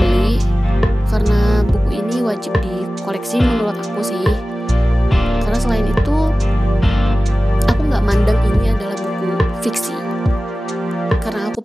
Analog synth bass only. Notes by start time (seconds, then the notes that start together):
Already playing: G1
1.26 A#1
1.69 G1
4.69 A#1
5.12 D1
5.97 G1
6.83 G1
8.11 A#1
8.54 G1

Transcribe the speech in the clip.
beli karena buku ini wajib dikoleksi menurut aku sih. Karena selain itu aku nggak mandang ini adalah buku fiksi. Karena aku